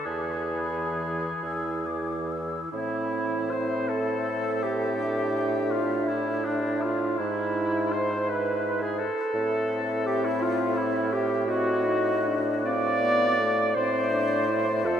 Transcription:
0.05 bassoon E2, oboe G#4
0.51 french horn E3, clarinet E4, flute B5
1.43 bassoon E2, flute E6
1.86 french horn E3, clarinet E4, flute D6
2.32 flute E6
2.71 bassoon A2, french horn C4, clarinet E4, oboe E4, flute E5
3.50 clarinet C5, oboe C5
3.88 oboe A4, clarinet A4
4.62 oboe G4, clarinet G4
4.98 french horn D4
5.70 oboe F4, clarinet F4
6.07 oboe E4, clarinet E4
6.45 oboe D4, clarinet D4
6.82 oboe F4, clarinet F4
7.18 bassoon G#2, oboe E4, clarinet E4, french horn E4
7.92 oboe C5, clarinet C5
8.28 clarinet B4, oboe B4
8.82 clarinet G#4, oboe G#4
8.98 clarinet A4, oboe A4
9.34 bassoon A2, french horn C4, flute E5
10.06 clarinet G4, oboe G4
10.24 clarinet E4, oboe E4
10.41 clarinet F4, oboe F4
10.77 oboe E4, clarinet E4
11.12 clarinet G4, oboe G4
11.47 french horn C4, clarinet F#4, oboe F#4, flute D#5
11.86 french horn D#4
12.26 french horn D4
12.65 french horn C4, clarinet D5, oboe D5, flute F5
13.02 french horn B3
13.40 french horn A3
13.75 bassoon A2, french horn C4, clarinet C5, oboe C5, flute E5
14.13 french horn D4
14.49 french horn E4
14.84 bassoon F2, french horn F4, clarinet A4, oboe A4

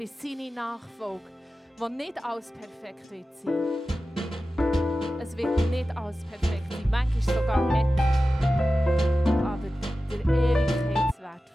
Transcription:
1.77 closed hi-hat
2.19 closed hi-hat
2.62 closed hi-hat
3.04 closed hi-hat
3.46 grand piano D4 E4 A4 B4, brush sweep
3.88 upright bass E2, snare, hi-hat pedal
4.16 snare
4.31 brush sweep, snare
4.58 grand piano D4 E4 A4 B4, kick
4.73 upright bass E2, snare, hi-hat pedal
5.01 snare
5.15 brush sweep
5.43 grand piano D4 F4 A4 B4
5.57 upright bass E2, snare, hi-hat pedal
6.00 brush sweep
6.42 upright bass E2, snare, hi-hat pedal
6.70 snare
6.84 upright bass A1, brush sweep
7.27 grand piano C5, snare, hi-hat pedal
7.54 upright bass E2, grand piano B3 C4 E4 G4 G5
7.70 upright bass C2, grand piano C5 A5, brush sweep
7.97 grand piano G5, kick, ride
8.13 hi-hat pedal
8.39 upright bass C2, grand piano F5, snare
8.54 upright bass D2, brush sweep
8.58 grand piano C5 E5
8.86 grand piano F4 C5
8.98 snare, hi-hat pedal
9.25 grand piano A3 B3 D4 F4, snare
9.39 upright bass G1, brush sweep
9.82 snare, hi-hat pedal
10.10 snare
10.25 upright bass C2, grand piano E4, brush sweep
10.29 grand piano B4
10.55 grand piano D5
10.67 upright bass B1, snare, hi-hat pedal
10.95 grand piano A5, snare

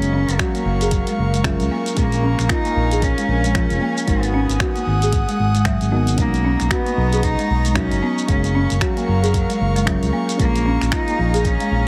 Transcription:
Already playing: analog synth bass F#1, marimba G#3, cello C#4, synth stab C#4 G#4 A#4 F5, analog synth pad A#4 F5 C#6
0.02 closed hi-hat, shaker
0.13 marimba C#4
0.28 analog synth bass F#1, closed hi-hat, shaker
0.39 cello F#3, marimba F#4, finger snap, kick, closed hi-hat, shaker
0.55 marimba A#3, closed hi-hat, shaker
0.65 analog synth bass F#1
0.81 marimba G#4, closed hi-hat, shaker
0.91 kick, closed hi-hat, shaker
1.07 marimba G#3, closed hi-hat, shaker
1.18 analog synth bass F#1
1.34 marimba G#3, closed hi-hat, shaker
1.44 marimba F#3, synth stab C#4 F4 G#4 A#4, finger snap, kick, closed hi-hat, shaker
1.60 analog synth bass C#2, closed hi-hat, shaker
1.71 marimba A#3
1.86 closed hi-hat, shaker
1.95 analog synth bass A#1, marimba G#3, cello A#3, synth stab C#4 F4 G#4, analog synth pad F5 G#5, kick, closed hi-hat, shaker
1.99 synth stab A#4
2.12 closed hi-hat, shaker
2.23 marimba C#4
2.39 analog synth bass A#1, finger snap, closed hi-hat, shaker
2.49 cello D#4, marimba F4, finger snap, kick, closed hi-hat, shaker
2.65 marimba A#3, closed hi-hat, shaker
2.76 analog synth bass A#1
2.91 marimba G#4, closed hi-hat, shaker
3.02 cello C#4, kick, closed hi-hat, shaker
3.18 marimba G#3, closed hi-hat, shaker
3.28 analog synth bass A#1
3.44 marimba G#3, closed hi-hat, shaker
3.54 marimba F3, synth stab C#4 F4 G#4 A#4, finger snap, kick, closed hi-hat, shaker
3.70 analog synth bass F1, closed hi-hat, shaker
3.81 marimba A#3
3.98 shaker
4.07 analog synth bass G#1, marimba G#3, cello B3, synth stab D#4 F#4 A#4, analog synth pad F#5 D#6, kick, closed hi-hat, shaker
4.23 closed hi-hat, shaker
4.34 marimba C#4
4.49 analog synth bass G#1, closed hi-hat, shaker
4.60 marimba F#4, finger snap, kick, closed hi-hat, shaker
4.76 marimba A#3, closed hi-hat, shaker
4.87 analog synth bass G#1
5.02 marimba G#4, closed hi-hat, shaker
5.13 kick, closed hi-hat, shaker
5.29 marimba G#3, closed hi-hat, shaker
5.39 analog synth bass G#1
5.55 marimba G#3, closed hi-hat, shaker
5.65 marimba F#3, finger snap, kick, closed hi-hat, shaker
5.81 analog synth bass G#1, closed hi-hat, shaker
5.91 synth stab B3 D#4 F#4 A#4, marimba B3
6.07 closed hi-hat, shaker
6.16 analog synth bass B1, marimba G#3, cello A#3, synth stab C#4 D#4 F#4 A#4, analog synth pad D#5 A#5 C#6, kick, closed hi-hat, shaker
6.34 closed hi-hat, shaker
6.45 marimba C#4
6.60 analog synth bass B1, finger snap, closed hi-hat, shaker
6.71 cello B3, marimba F#4, finger snap, kick, closed hi-hat, shaker
6.86 marimba A#3, closed hi-hat, shaker
6.98 analog synth bass B1
7.13 marimba G#4, closed hi-hat, shaker
7.23 cello D#4, kick, closed hi-hat, shaker
7.39 marimba G#3, closed hi-hat, shaker
7.50 analog synth bass B1
7.65 marimba G#3, closed hi-hat, shaker
7.70 cello D#4
7.74 marimba F#3, synth stab C#4 D#4 F#4 A#4, cello C#4, finger snap, kick, closed hi-hat, shaker
7.91 analog synth bass F#1, closed hi-hat, shaker
8.03 marimba B3
8.19 shaker
8.26 analog synth bass F#1, marimba G#3, synth stab C#4 G#4 A#4 F5, cello C#4, analog synth pad A#4 F5, kick, closed hi-hat, shaker
8.44 closed hi-hat, shaker
8.55 marimba C#4
8.70 analog synth bass F#1, closed hi-hat, shaker
8.81 cello F#3, marimba F#4, finger snap, kick, closed hi-hat, shaker
8.97 marimba A#3, closed hi-hat, shaker
9.08 analog synth bass F#1
9.23 marimba G#4, closed hi-hat, shaker
9.34 kick, closed hi-hat, shaker
9.49 marimba G#3, closed hi-hat, shaker
9.61 analog synth bass F#1
9.76 marimba G#3, closed hi-hat, shaker
9.85 marimba F#3, synth stab C#4 F4 G#4 A#4, finger snap, kick, closed hi-hat, shaker
10.03 analog synth bass C#2, closed hi-hat, shaker
10.13 marimba A#3
10.29 closed hi-hat, shaker
10.37 analog synth bass A#1, marimba G#3, cello A#3, synth stab C#4 F4 G#4 A#4, analog synth pad G#4 F5 A#5, kick, closed hi-hat, shaker
10.56 closed hi-hat, shaker
10.66 marimba C#4
10.81 analog synth bass A#1, finger snap, closed hi-hat, shaker
10.92 cello D#4, marimba F4, finger snap, kick, closed hi-hat, shaker
11.08 marimba A#3, closed hi-hat, shaker
11.19 analog synth bass A#1
11.34 marimba G#4, closed hi-hat, shaker
11.40 cello D#4
11.45 cello C#4, kick, closed hi-hat, shaker
11.60 marimba G#3, closed hi-hat, shaker
11.71 analog synth bass A#1

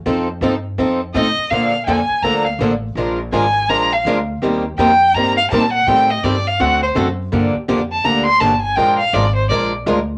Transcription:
0.06 upright bass F2, steel-string acoustic guitar F3 C4 D#4 A4
0.41 upright bass G2, steel-string acoustic guitar F3 C4 D#4 A4
0.78 upright bass F2, steel-string acoustic guitar F3 C4 D#4 A4
1.14 upright bass A2, steel-string acoustic guitar F3 C4 D#4 A4, violin D#5
1.37 muted upright bass stroke
1.50 upright bass A#2, steel-string acoustic guitar D3 F3 A#3 D4 A4, violin F5
1.87 upright bass F2, steel-string acoustic guitar D3 F3 A#3 D4 A4, violin G#5
2.09 muted upright bass stroke
2.22 upright bass D2, steel-string acoustic guitar D3 F3 A#3 D4 A4, violin A#5
2.46 violin F5
2.59 upright bass A1, steel-string acoustic guitar D3 F3 A#3 D4 A4
2.95 upright bass A#1, steel-string acoustic guitar F3 G#3 D4 F4 A#4
3.32 upright bass G#1, steel-string acoustic guitar F3 G#3 D4 F4 A#4, violin G#5
3.69 upright bass A#1, steel-string acoustic guitar F3 G#3 D4 F4 A#4, violin A#5
3.93 violin F5
4.05 upright bass D2, steel-string acoustic guitar F3 G#3 D4 F4 A#4
4.42 upright bass D#2, steel-string acoustic guitar D#3 G3 A#3 C4 D#4 G4 A#4 C5
4.78 upright bass F2, steel-string acoustic guitar D#3 G3 A#3 C4 D#4 G4 A#4 C5, violin G5
5.14 upright bass G2, steel-string acoustic guitar D#3 G3 A#3 C4 D#4 G4 A#4 C5, violin A#5
5.37 violin F5
5.50 upright bass A#2, steel-string acoustic guitar D#3 G3 A#3 C4 D#4 G4 A#4 C5, violin A5
5.73 violin F#5
5.87 upright bass A2, steel-string acoustic guitar D#3 G3 C4 G4 A4, violin G5
6.10 violin D#5
6.23 upright bass G2, steel-string acoustic guitar D#3 G3 C4 G4 A4, violin D5
6.47 violin F5
6.60 upright bass D2, steel-string acoustic guitar D3 A3 C4 F#4 A4, violin F#5
6.83 violin C5
6.96 upright bass F#2, steel-string acoustic guitar D3 A3 C4 F#4 A4
7.32 upright bass G2, steel-string acoustic guitar D3 F3 A#3 D4 G4
7.55 muted upright bass stroke
7.68 upright bass F2, steel-string acoustic guitar D3 F3 A#3 D4 G4
7.92 violin A5
8.05 upright bass D2, steel-string acoustic guitar D3 F3 A#3 D4 G4, violin A#5
8.26 violin C6
8.40 upright bass G1, steel-string acoustic guitar D3 F3 A#3 D4 G4, violin A5
8.62 violin G#5
8.76 upright bass A#1, steel-string acoustic guitar F3 G#3 D4 F4 A#4, violin G5
8.99 violin F5
9.13 upright bass G#1, steel-string acoustic guitar F3 G#3 D4 F4 A#4, violin D5
9.36 violin C5
9.49 upright bass A#1, steel-string acoustic guitar F3 G#3 D4 F4 A#4, violin D5
9.86 upright bass D2, steel-string acoustic guitar F3 G#3 D4 F4 A#4

